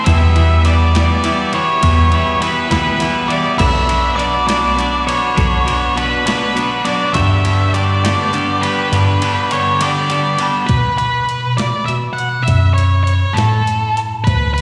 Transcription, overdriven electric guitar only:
0.06 E3 G3 B3 E4
0.34 E3 G3 B3 E4
0.66 E3 G3 B3 E4
0.94 E3 G3 B3 E4
1.23 E3 G3 B3 E4
1.52 E3 G3 B3 E4
1.81 E3 G3 B3 E4
2.11 E3 G3 B3 E4
2.40 E3 G3 B3 E4
2.69 E3 G3 B3 E4
2.99 E3 G3 B3 E4
3.27 E3 G3 B3 E4
3.58 B2 F#3 B3 D4
3.86 B2 F#3 B3 D4
4.16 B2 F#3 B3 D4
4.45 B2 F#3 B3 D4
4.75 B2 F#3 B3 D4
5.06 B2 F#3 B3 D4
5.36 B2 F#3 B3 D4
5.66 B2 F#3 B3 D4
5.95 B2 F#3 B3 D4
6.25 B2 F#3 B3 D4
6.54 B2 F#3 B3 D4
6.83 B2 F#3 B3 D4
7.14 G2 D3 G3 B3 D4
7.43 G2 D3 G3 B3 D4
7.74 G2 D3 G3 B3 D4
8.04 G2 D3 G3 B3 D4
8.33 G2 D3 G3 B3 D4
8.62 G2 D3 G3 B3 D4
8.92 G2 D3 G3 B3 D4
9.21 G2 D3 G3 B3 D4
9.51 G2 D3 G3 B3 D4
9.80 G2 D3 G3 B3 D4
10.09 G2 D3 G3 B3 D4
10.38 G2 D3 G3 B3 D4

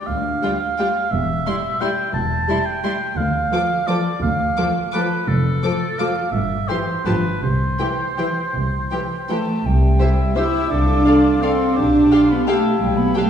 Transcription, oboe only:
0.07 F5
0.60 F5
1.11 E5
1.81 G5
2.14 A5
2.66 G5
3.17 F5
3.87 D5
4.22 F5
4.94 B4
5.28 A4
5.99 F5
6.32 E5
6.68 C5
7.06 B4
7.43 C5
10.00 E4
10.36 G4
10.71 A4
11.05 F4
11.42 A4
11.77 G4
12.12 F4
12.48 E4
13.17 D4

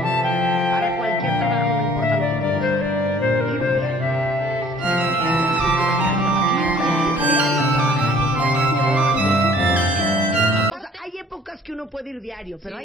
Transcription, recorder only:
0.03 A5
0.23 G5
0.81 F5
1.02 E5
1.21 G5
1.42 F5
2.01 E5
2.21 D5
2.41 D5
2.61 C5
2.81 D5
3.20 C5
3.40 A#4
3.60 C5
3.81 D5
4.01 E5
4.82 F5
5.20 A5
6.00 G5
6.81 G5
7.20 A5
7.99 G5
8.39 F5
9.18 E5
9.56 F5
9.96 F5
10.00 E5

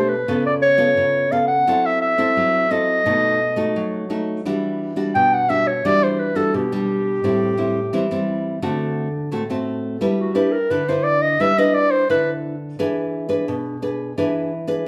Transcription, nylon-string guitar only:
Already playing: B2 A3 D4 G4
0.28 C#3 B3 F4 A4
0.78 B3 F4 A4
0.97 C#3
1.32 B3 F4 A4
1.67 F#3 C4 E4 A4
2.18 C4 E4 A4
2.37 F#3
2.71 C4 E4 A4
3.06 B2 A3 D#4 F#4
3.56 A3 D#4 F#4
3.76 F#3
4.10 A3 D#4 F#4
4.45 E3 G3 D4 F#4
4.96 G3 D4 F#4
5.15 B2
5.49 G3 D4 F#4
5.85 E3 G3 D4 F#4
6.35 G3 D4 F#4
6.54 B2
6.72 G3 D4
7.24 A2 G3 C4 E4
7.58 G3 C4 E4
7.93 E3 G3 C4 E4
8.11 G3 C4 E4
8.62 D3 A3 C4 F#4
9.31 A2 A3 C4 F#4
9.50 A3 C4 F#4
10.01 G3 D4 E4 B4
10.35 D4 E4 B4
10.70 D3 D4 E4 B4
10.89 D4 E4 B4
11.40 G3 D4 E4 B4
11.58 D4 E4 B4
12.10 D3 D4 E4 B4
12.79 E3 D4 G#4 B4
13.29 D4 G#4 B4
13.48 B2
13.82 D4 G#4 B4
14.18 E3 D4 G#4 B4
14.67 D4 G#4 B4

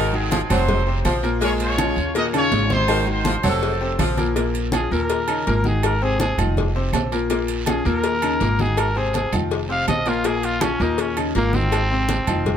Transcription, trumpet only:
4.74 G#4
4.94 A#4
5.67 G#4
5.85 A#4
6.03 G#4
6.21 G#4
7.69 G#4
7.88 A#4
8.61 G#4
8.79 A#4
8.97 G#4
9.16 G#4
9.71 F5
9.89 D#5
10.08 F4
10.26 G#4
10.45 F4
10.62 C#4
10.82 D#4
11.00 C#4
11.37 A#3
11.55 C4

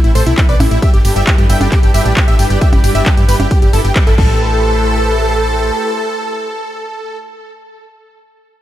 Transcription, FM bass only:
0.04 A1
0.15 A1
0.26 B1
0.49 B1
0.60 A1
0.71 A1
0.94 G1
1.05 G1
1.16 G1
1.38 G2
1.50 G1
1.61 G1
1.83 G1
1.94 G1
2.06 A1
2.28 A1
2.39 G1
2.50 G1
2.73 G1
2.84 G1
2.95 G1
3.17 G2
3.29 G1
3.40 G1
3.62 G1
3.73 G1
3.85 G1
4.07 G1
4.18 A1

